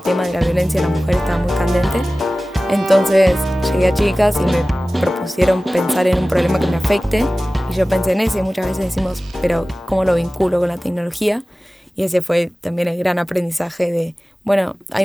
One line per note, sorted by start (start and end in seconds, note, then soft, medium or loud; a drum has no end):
0.04 0.22 C3 medium
0.04 0.21 C4 medium
0.04 0.21 D#4 medium
0.04 0.21 G4 medium
0.04 0.22 A4 loud
0.04 closed hi-hat medium
0.04 cabasa medium
0.24 closed hi-hat medium
0.24 cabasa medium
0.41 1.09 D#2 loud
0.41 kick loud
0.41 cross-stick loud
0.41 closed hi-hat medium
0.59 closed hi-hat medium
0.59 cabasa soft
0.76 0.93 C4 medium
0.76 0.93 D#4 medium
0.76 0.93 G4 medium
0.76 0.94 A4 loud
0.76 closed hi-hat medium
0.76 cabasa medium
0.95 closed hi-hat medium
1.12 1.46 G1 loud
1.12 1.29 A#2 medium
1.12 1.41 D3 loud
1.12 1.41 D4 loud
1.12 kick loud
1.12 closed hi-hat loud
1.12 cabasa medium
1.30 cross-stick medium
1.30 closed hi-hat soft
1.48 1.82 A#1 medium
1.48 1.64 D3 medium
1.48 2.16 F3 medium
1.48 1.64 D4 medium
1.48 2.16 F4 medium
1.48 1.64 F4 medium
1.48 1.64 G4 medium
1.48 1.65 A#4 medium
1.48 closed hi-hat medium
1.48 cabasa soft
1.67 1.81 D3 medium
1.67 closed hi-hat medium
1.67 cabasa medium
1.83 2.17 D2 medium
1.83 2.00 C3 medium
1.83 kick loud
1.83 cross-stick loud
1.83 closed hi-hat medium
2.03 closed hi-hat medium
2.03 cabasa medium
2.19 2.35 A#2 medium
2.19 2.35 D4 medium
2.19 2.36 F4 medium
2.19 2.36 G4 medium
2.19 2.36 A#4 loud
2.19 closed hi-hat medium
2.19 cabasa soft
2.38 closed hi-hat medium
2.54 2.71 A#2 medium
2.54 3.23 G3 loud
2.54 3.23 G4 loud
2.54 kick loud
2.54 closed hi-hat medium
2.54 cabasa medium
2.74 closed hi-hat medium
2.91 3.07 C3 medium
2.91 3.07 C4 loud
2.91 3.07 D#4 medium
2.91 3.07 G4 medium
2.91 3.07 A#4 loud
2.91 closed hi-hat medium
2.91 cabasa medium
3.10 closed hi-hat medium
3.10 cabasa medium
3.27 3.95 C2 loud
3.27 3.78 D#3 loud
3.27 3.78 D#4 loud
3.27 kick loud
3.27 cross-stick loud
3.27 closed hi-hat medium
3.45 closed hi-hat medium
3.45 cabasa soft
3.62 3.78 C4 medium
3.62 3.78 D#4 medium
3.62 3.79 G4 medium
3.62 3.79 A#4 loud
3.62 cross-stick medium
3.62 closed hi-hat medium
3.62 cabasa medium
3.80 3.96 C4 medium
3.80 3.96 D#4 medium
3.80 3.96 G4 medium
3.80 3.96 A#4 medium
3.80 closed hi-hat medium
3.98 4.32 A#1 medium
3.98 4.15 A#2 medium
3.98 kick loud
3.98 snare medium
3.98 cabasa medium
4.33 4.68 D2 medium
4.33 4.50 D3 medium
4.33 4.50 A#3 medium
4.33 4.50 D4 medium
4.33 4.50 F4 medium
4.33 4.50 A4 loud
4.33 cabasa soft
4.46 snare medium
4.52 4.67 D3 medium
4.52 cabasa medium
4.69 5.03 F2 medium
4.69 4.85 C3 medium
4.69 kick loud
4.88 cabasa medium
4.94 snare medium
5.06 5.21 A#2 medium
5.06 5.21 A#3 medium
5.06 5.21 D4 medium
5.06 5.21 F4 medium
5.06 5.22 A4 loud
5.06 cabasa soft
5.42 5.57 A2 medium
5.42 kick loud
5.42 snare medium
5.42 cabasa medium
5.66 snare medium
5.77 5.93 C3 medium
5.77 5.92 C4 medium
5.77 5.92 D#4 medium
5.77 5.93 G4 medium
5.77 5.93 A4 loud
5.77 cabasa medium
5.89 snare medium
5.95 cabasa medium
6.13 6.80 D#2 loud
6.13 kick loud
6.13 snare medium
6.30 cabasa soft
6.37 snare loud
6.48 6.64 C4 medium
6.48 6.64 D#4 medium
6.48 6.64 G4 medium
6.48 6.64 A4 loud
6.48 cabasa medium
6.61 snare medium
6.84 7.00 A#2 medium
6.84 kick loud
6.84 closed hi-hat loud
6.84 cabasa medium
7.02 7.19 G1 loud
7.02 closed hi-hat soft
7.19 7.54 A1 medium
7.19 7.36 D3 medium
7.19 7.35 D4 medium
7.19 7.36 F4 medium
7.19 7.36 G4 medium
7.19 7.36 A#4 loud
7.19 closed hi-hat medium
7.19 cabasa soft
7.38 7.53 D3 medium
7.38 closed hi-hat medium
7.38 cabasa medium
7.55 8.06 A#1 medium
7.55 7.71 C3 medium
7.55 kick loud
7.55 cross-stick loud
7.55 closed hi-hat medium
7.74 closed hi-hat medium
7.74 cabasa medium
7.89 8.07 A#2 medium
7.89 8.06 D4 medium
7.89 8.07 F4 medium
7.89 8.07 G4 medium
7.89 8.07 A#4 loud
7.89 closed hi-hat medium
7.89 cabasa soft
8.09 closed hi-hat medium
8.25 8.44 C2 loud
8.25 8.42 A#2 medium
8.25 kick loud
8.25 closed hi-hat medium
8.25 cabasa medium
8.45 closed hi-hat soft
8.62 8.81 C2 medium
8.62 8.78 C3 medium
8.62 8.78 C4 medium
8.62 8.78 D#4 medium
8.62 8.78 G4 medium
8.62 8.78 A#4 loud
8.62 closed hi-hat medium
8.62 cabasa medium
8.80 8.98 A#1 medium
8.80 closed hi-hat soft
8.80 cabasa medium
8.98 9.32 G1 loud
8.98 kick loud
8.98 cross-stick loud
8.98 closed hi-hat medium
8.98 long guiro medium
9.16 closed hi-hat medium
9.16 cabasa soft
9.33 9.67 F1 medium
9.33 9.49 C4 medium
9.33 9.49 D#4 medium
9.33 9.49 G4 medium
9.33 9.50 A#4 loud
9.33 cross-stick medium
9.33 closed hi-hat medium
9.33 cabasa medium
9.51 9.66 C4 medium
9.51 9.67 D#4 medium
9.51 9.67 G4 medium
9.51 closed hi-hat soft
9.69 9.86 A#2 medium
9.69 kick loud
9.69 closed hi-hat medium
9.69 cabasa medium
9.88 10.05 A#1 loud
9.88 cross-stick medium
9.88 closed hi-hat soft
10.04 10.39 C2 medium
10.04 10.21 D3 medium
10.04 10.20 A#3 medium
10.04 10.20 D4 medium
10.04 10.21 F4 medium
10.04 10.21 A4 medium
10.04 closed hi-hat medium
10.04 cabasa soft
10.24 10.39 D3 medium
10.24 closed hi-hat medium
10.24 cabasa medium
10.40 10.91 D2 medium
10.40 10.56 C3 medium
10.40 kick loud
10.40 cross-stick loud
10.40 closed hi-hat medium
10.60 closed hi-hat medium
10.60 cabasa medium
10.76 10.93 A#2 medium
10.76 10.92 A#3 medium
10.76 10.92 D4 medium
10.76 10.92 F4 medium
10.76 10.92 A4 loud
10.76 closed hi-hat medium
10.76 cabasa soft
10.96 closed hi-hat medium
11.13 11.30 A1 loud
11.13 11.28 A2 medium
11.13 kick loud
11.13 snare medium
11.13 cabasa medium
11.26 snare medium
11.38 snare medium
11.48 11.66 A1 medium
11.48 11.64 C3 medium
11.48 11.63 C4 medium
11.48 11.63 D#4 medium
11.48 11.64 G4 medium
11.48 11.64 A4 loud
11.48 snare medium
11.48 cabasa medium
11.62 snare medium
11.67 11.83 G1 medium
11.67 cabasa medium
11.84 12.18 D#2 medium
11.84 kick loud
11.84 long guiro medium
11.97 snare medium
12.02 cabasa soft
12.09 snare medium
12.19 12.54 A#1 medium
12.19 12.35 C4 medium
12.19 12.35 D#4 medium
12.19 12.35 G4 medium
12.19 12.35 A4 loud
12.19 snare medium
12.19 cabasa medium
12.32 snare medium
12.44 snare medium